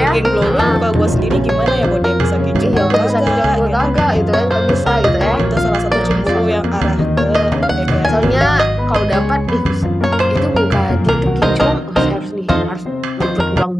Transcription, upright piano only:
0.00 0.19 D#3 medium
0.00 0.19 D#4 medium
0.00 0.19 F#4 medium
0.25 0.54 C3 medium
0.25 0.54 C4 medium
0.25 0.54 C5 medium
0.59 0.89 D#3 medium
0.59 0.89 D#4 medium
0.59 0.89 F4 medium
0.95 1.25 D#3 medium
0.95 1.25 D#4 medium
0.95 1.25 F4 medium
1.30 1.45 C#3 medium
1.30 1.46 C#4 medium
1.30 1.46 C#5 medium
1.49 1.78 C#3 medium
1.49 1.78 C#4 medium
1.49 1.78 C#5 medium
1.84 2.13 F3 medium
1.84 2.14 F4 medium
1.84 2.14 F5 medium
2.19 2.34 G#3 medium
2.19 2.34 G#4 medium
2.19 2.34 G#5 medium
2.38 2.67 C#3 medium
2.38 2.67 C#4 medium
2.38 2.68 C#5 medium
2.73 3.02 F#3 medium
2.73 3.02 F#4 medium
2.73 3.03 F#5 medium
3.08 3.38 B3 medium
3.08 3.38 B4 medium
3.08 3.38 B5 medium
3.44 3.73 G#3 medium
3.44 3.73 G#4 medium
3.44 3.73 G#5 medium
3.80 4.09 B3 medium
3.80 4.09 B4 medium
3.80 4.09 B5 medium
4.14 4.29 F3 medium
4.14 4.29 F4 medium
4.14 4.30 F5 medium
4.32 4.62 A#2 medium
4.32 4.62 A#3 medium
4.32 4.62 A#4 medium
4.68 4.97 C#3 medium
4.68 4.97 C#4 medium
4.68 4.98 C#5 medium
5.03 5.18 F3 medium
5.03 5.18 F4 medium
5.03 5.18 F5 medium
5.21 5.50 A#2 medium
5.21 5.50 A#3 medium
5.21 5.51 A#4 medium
5.57 5.86 F3 medium
5.57 5.86 F4 medium
5.57 5.86 F5 medium
5.92 6.21 A#3 medium
5.92 6.22 A#4 medium
5.92 6.22 A#5 medium
6.28 6.57 F3 medium
6.28 6.57 F4 medium
6.28 6.58 F5 medium
6.63 6.93 A#3 medium
6.63 6.93 A#4 medium
6.63 6.93 A#5 medium
6.98 7.13 D#3 medium
6.98 7.14 D#4 medium
6.98 7.14 D#5 medium
7.17 7.46 A#2 medium
7.17 7.46 A#3 medium
7.17 7.46 A#4 medium
7.53 7.82 C#3 medium
7.53 7.82 C#4 medium
7.53 7.82 C#5 medium
7.90 8.04 D#3 medium
7.90 8.04 D#4 medium
7.90 8.04 D#5 medium
8.07 8.36 A#2 medium
8.07 8.36 A#3 medium
8.07 8.36 A#4 medium
8.42 8.71 F#3 medium
8.42 8.71 F#4 medium
8.42 8.71 F#5 medium
8.77 9.06 B3 medium
8.77 9.07 B4 medium
8.77 9.07 B5 medium
9.12 9.41 G#3 medium
9.12 9.42 G#4 medium
9.12 9.42 G#5 medium
9.47 9.77 B3 medium
9.47 9.77 B4 medium
9.47 9.77 B5 medium
9.83 9.98 F3 medium
9.83 9.98 F4 medium
9.83 9.98 F5 medium
10.00 10.30 A#2 medium
10.00 10.30 A#3 medium
10.00 10.30 A#4 medium
10.36 10.66 C#3 medium
10.36 10.66 C#4 medium
10.36 10.66 C#5 medium
10.72 10.87 F3 medium
10.72 10.87 F4 medium
10.72 10.87 F5 medium
10.89 11.19 A#2 medium
10.89 11.19 A#3 medium
10.89 11.19 A#4 medium
11.26 11.41 F#3 medium
11.26 11.41 F#4 medium
11.26 11.41 F#5 medium
11.44 11.55 C4 medium
11.44 11.55 D#4 loud
11.44 11.55 F#4 medium
11.61 11.72 C4 loud
11.61 11.72 D#4 medium
11.61 11.72 F#4 medium
11.95 12.08 C4 loud
11.95 12.08 D#4 loud
11.95 12.07 F#4 loud
12.49 12.61 D#4 medium
12.49 12.61 F4 medium
12.49 12.61 A4 medium
12.85 13.15 C3 medium
12.85 13.15 C4 medium
12.85 13.15 C5 medium
13.20 13.50 D#3 medium
13.20 13.50 D#4 medium
13.20 13.50 F4 medium
13.55 13.63 D#3 medium
13.55 13.63 D#4 medium
13.55 13.63 F4 medium

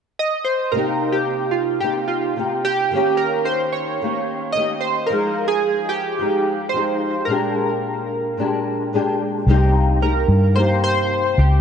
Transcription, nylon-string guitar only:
0.72 1.81 C3 medium
0.72 1.83 A#3 medium
0.76 1.83 D#4 medium
0.76 1.85 G4 medium
1.82 2.35 C3 soft
1.82 2.37 A#3 medium
1.82 2.38 D#4 medium
1.82 2.39 G4 soft
2.36 2.92 C3 medium
2.36 2.93 A#3 soft
2.36 2.95 D#4 medium
2.36 2.96 G4 medium
2.91 4.01 D#3 medium
2.91 4.02 A#3 medium
2.95 4.03 C#4 medium
2.95 4.04 G4 medium
4.02 4.55 D#3 medium
4.02 4.56 A#3 medium
4.02 4.56 C#4 medium
4.02 4.58 G4 soft
4.55 5.09 D#3 soft
4.55 5.11 A#3 soft
4.55 5.12 C#4 medium
4.55 5.13 G4 medium
5.10 6.18 F3 medium
5.10 6.20 G#3 medium
5.10 6.20 D#4 medium
6.19 6.73 F3 medium
6.19 6.74 G#3 medium
6.19 6.75 D#4 medium
6.19 6.77 G4 medium
6.74 7.35 F3 medium
6.74 7.29 G#3 soft
6.74 7.30 D#4 medium
6.74 7.32 G4 medium
7.27 8.36 A#2 medium
7.27 8.37 G#3 medium
7.27 8.38 D4 medium
7.32 8.40 G4 medium
8.37 8.92 A#2 medium
8.37 8.93 G#3 medium
8.37 8.93 D4 medium
8.37 8.95 G4 medium
8.93 9.47 A#2 medium
8.93 9.48 G#3 medium
8.93 9.48 D4 medium
8.93 9.49 G4 medium
9.48 9.99 C3 medium
9.48 10.01 A#3 medium
9.48 10.03 D#4 medium
9.48 10.04 G4 medium
10.00 10.53 C3 soft
10.00 10.56 A#3 soft
10.00 10.57 D#4 medium
10.00 10.59 G4 medium
10.54 11.61 C3 medium
10.54 11.61 A#3 medium
10.54 11.61 D#4 medium
10.59 11.61 G4 medium

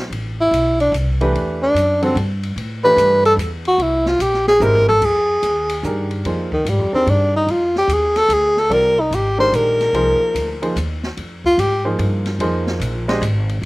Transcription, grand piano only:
1.21 1.73 E3 medium
1.21 1.73 A3 medium
1.21 1.73 D4 medium
1.21 1.73 G4 medium
1.21 1.73 B4 medium
2.02 2.15 D3 medium
2.02 2.15 G3 medium
2.02 2.15 C4 medium
2.02 2.15 F#4 medium
2.02 2.15 A4 medium
2.84 3.36 E3 medium
2.84 3.36 A3 medium
2.84 3.36 D4 medium
2.84 3.36 G4 medium
2.84 3.36 B4 medium
4.61 4.85 G#3 medium
4.61 4.85 C4 medium
4.61 4.85 E4 medium
4.61 4.85 G4 medium
4.61 4.85 A#4 medium
5.85 6.47 D#3 medium
5.85 6.47 D4 soft
5.85 6.47 G4 medium
5.85 6.25 G#4 medium
5.85 6.47 A#4 medium
6.26 6.50 F3 medium
6.26 6.49 A#3 medium
6.26 6.50 D#4 medium
6.26 6.50 G#4 medium
6.26 6.50 C5 medium
6.92 7.45 D#3 medium
6.92 7.45 D4 medium
6.92 7.45 G4 medium
6.92 7.45 G#4 medium
6.92 7.45 A#4 medium
8.70 8.95 G3 medium
8.70 8.95 C4 medium
8.70 8.95 F4 medium
8.70 8.95 A#4 medium
8.70 8.95 D5 medium
9.38 9.91 D#3 medium
9.38 9.91 G#3 medium
9.38 9.91 D4 medium
9.38 9.91 G4 medium
9.38 9.91 A#4 medium
9.94 10.57 F3 medium
9.94 10.56 A#3 medium
9.94 10.57 D#4 medium
9.94 10.57 G#4 medium
9.94 10.57 C5 medium
10.62 10.75 F3 medium
10.62 10.75 A#3 medium
10.62 10.75 D#4 medium
10.62 10.75 G#4 medium
10.62 10.75 C5 medium
11.85 12.37 F3 medium
11.85 12.37 A#3 medium
11.85 12.37 D#4 medium
11.85 12.37 G#4 medium
11.85 12.37 C5 medium
12.40 13.03 F3 medium
12.40 13.03 A#3 medium
12.40 13.03 D#4 medium
12.40 13.03 G#4 medium
12.40 13.03 C5 medium
13.08 13.21 G#3 medium
13.08 13.21 D4 medium
13.08 13.21 G4 medium
13.08 13.21 C5 medium
13.08 13.21 D#5 medium

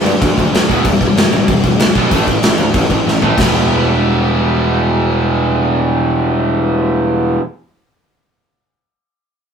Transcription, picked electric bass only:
0.04 0.15 G2 medium
0.22 0.32 D2 medium
0.38 0.47 D2 medium
0.53 0.63 D2 medium
0.69 0.79 E1 medium
0.85 0.95 E1 loud
1.01 1.11 E1 medium
1.16 1.26 G1 medium
1.32 1.42 A1 medium
1.48 1.58 E1 medium
1.64 1.74 E1 medium
1.80 1.89 D2 medium
1.95 2.05 B1 medium
2.12 2.21 A1 medium
2.27 2.37 A1 medium
2.44 2.54 A1 medium
2.59 2.69 D2 medium
2.74 2.84 A1 medium
2.90 3.00 A1 medium
3.06 3.16 A1 medium
3.22 3.31 A1 medium
3.37 7.36 E1 medium

